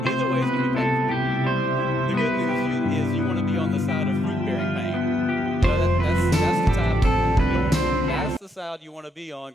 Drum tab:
RD |--------|--------|x-x-x-x-|
TB |--------|--------|--x---x-|
SD |--------|--------|--o---o-|
BD |--------|--------|o--ooo--|